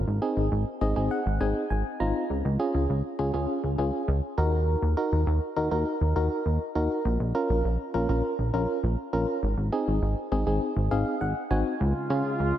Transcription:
0.07 G#1
0.22 C4 D#4 G#4
0.37 G#1
0.52 G#1
0.81 G#1 C4 D#4 G#4 D#5
0.96 G#1 C4 D#4 G#4
1.11 F#5
1.26 G#1
1.41 G#1 C4 D#4 G#4 G#5
1.70 G#1 G#5
2.00 G#1 C4 D#4 F4 A#5
2.30 C#2
2.45 C#2
2.60 C#4 F4 G#4
2.74 C#2
2.89 C#2
3.19 C#2 C#4 F4 G#4
3.34 C#2 C#4 F4 G#4
3.64 C#2
3.78 C#2 C#4 F4 G#4
4.08 C#2
4.38 D#2 D#4 F#4 A#4
4.82 D#2
4.97 D#4 F#4 A#4
5.12 D#2
5.27 D#2
5.56 D#2 D#4 F#4 A#4
5.71 D#2 D#4 F#4 A#4
6.01 D#2
6.16 D#2 D#4 F#4 A#4
6.46 D#2
6.75 D#2 D#4 F#4 A#4
7.05 A#1
7.20 A#1
7.35 C#4 F4 A#4
7.50 A#1
7.65 A#1
7.94 A#1 C#4 F4 A#4
8.09 A#1 C#4 F4 A#4
8.39 A#1
8.54 A#1 C#4 F4 A#4
8.83 A#1
9.13 A#1 C#4 F4 A#4
9.43 G#1
9.57 G#1
9.72 C4 D#4 G#4
9.87 G#1
10.02 G#1
10.32 G#1 C4 D#4 G#4
10.47 G#1 C4 D#4 G#4
10.76 G#1
10.91 G#1 C4 D#4 G#4 F5
11.21 G#1 F#5
11.51 G#1 C4 D#4 F#4 G#5
11.80 C#2 C#3 G#3 F4
12.10 C#3 C#4 F4 G#4
12.40 C#2

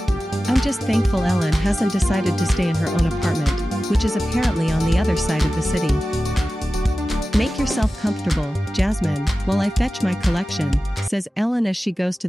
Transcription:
Already playing: D6
0.08 G1 G2 F3 A#3 D4 G4 F5 G5, kick, closed hi-hat, tambourine
0.20 closed hi-hat, tambourine
0.32 G2, open hi-hat
0.45 A4, closed hi-hat, tambourine
0.56 G1, kick, clap, closed hi-hat, tambourine
0.69 closed hi-hat, tambourine
0.81 G2, open hi-hat
0.93 G2 G4, closed hi-hat, tambourine
1.05 G1, kick, closed hi-hat, tambourine
1.17 G4, closed hi-hat, tambourine
1.29 G2, open hi-hat
1.41 closed hi-hat, tambourine
1.53 G1 G2 F3 A#3 D4 G4, kick, clap, closed hi-hat, tambourine
1.66 closed hi-hat, tambourine
1.78 G2 G4, open hi-hat
1.90 closed hi-hat, tambourine
2.02 G1 G2 F3 A#3 D4 F4 A#4, kick, closed hi-hat, tambourine
2.14 closed hi-hat, tambourine
2.26 G2, open hi-hat
2.38 G4, closed hi-hat, tambourine
2.50 G1, kick, clap, closed hi-hat, tambourine
2.62 closed hi-hat, tambourine
2.74 G2, open hi-hat
2.87 G2 F4, closed hi-hat, tambourine
2.99 G1, kick, closed hi-hat, tambourine
3.11 F4, closed hi-hat, tambourine
3.23 G2, clap, open hi-hat
3.35 closed hi-hat, tambourine
3.47 G1 F4, kick, clap, closed hi-hat, tambourine
3.59 G2 F3 A#3 D4 G4, closed hi-hat, tambourine
3.71 G2 F4, open hi-hat
3.83 closed hi-hat, tambourine
3.95 D2 F#3 A3 D4 F#4 A4 D5 A5 D6, kick, closed hi-hat, tambourine
4.08 closed hi-hat, tambourine
4.20 D1, open hi-hat
4.32 A4, closed hi-hat, tambourine
4.44 D2, kick, clap, closed hi-hat, tambourine
4.56 closed hi-hat, tambourine
4.68 D1, open hi-hat
4.80 D1 A4, closed hi-hat, tambourine
4.92 D2, kick, closed hi-hat, tambourine
5.04 A4, closed hi-hat, tambourine
5.16 D1, open hi-hat
5.29 closed hi-hat, tambourine
5.41 D2 F#3 A3 D4 A4, kick, clap, closed hi-hat, tambourine
5.53 closed hi-hat, tambourine
5.65 D1 A4, open hi-hat
5.77 closed hi-hat, tambourine
5.89 D2 F#3 A3 D4 F#4 D5, kick, closed hi-hat, tambourine
6.01 closed hi-hat, tambourine
6.13 D1, open hi-hat
6.25 F#4, closed hi-hat, tambourine
6.37 D2, kick, clap, closed hi-hat, tambourine
6.50 closed hi-hat, tambourine
6.62 D1, open hi-hat
6.74 D1 F#4, closed hi-hat, tambourine
6.85 D2, kick, closed hi-hat, tambourine
6.98 D4, closed hi-hat, tambourine
7.10 D1 F#3 A3 D4 D5, clap, open hi-hat
7.22 closed hi-hat, tambourine
7.34 D2 D4, kick, snare, clap, closed hi-hat, tambourine
7.46 snare, closed hi-hat, tambourine
7.58 D1 C4, open hi-hat
7.70 snare, closed hi-hat, tambourine
7.82 G1 G2 F3 A#3 D4 G4 F5 A#5 D6, kick, closed hi-hat, crash
7.95 closed hi-hat
8.07 G2, closed hi-hat
8.19 closed hi-hat
8.31 G1, kick, clap, closed hi-hat
8.43 closed hi-hat
8.55 G2, closed hi-hat
8.67 G2, closed hi-hat
8.79 G1, kick, closed hi-hat
8.91 closed hi-hat
9.03 G2, closed hi-hat
9.16 closed hi-hat
9.27 G1 G2 F3 A#3 D4 G4, kick, clap, closed hi-hat
9.40 closed hi-hat
9.52 G2, closed hi-hat
9.64 closed hi-hat
9.76 G1 G2 F3 A#3 D4 A#4, kick, closed hi-hat
9.88 closed hi-hat
10.00 G2, closed hi-hat
10.12 closed hi-hat
10.24 G1, kick, clap, closed hi-hat
10.37 closed hi-hat
10.49 G2, closed hi-hat
10.61 G2, closed hi-hat
10.73 G1, kick, closed hi-hat
10.85 closed hi-hat
10.97 G2, clap, closed hi-hat

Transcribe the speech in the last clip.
I'm just thankful Ellen hasn't decided to stay in her own apartment which is apparently on the other side of the city. Make yourself comfortable, Jasmine, while I fetch my collection, says Ellen as she goes to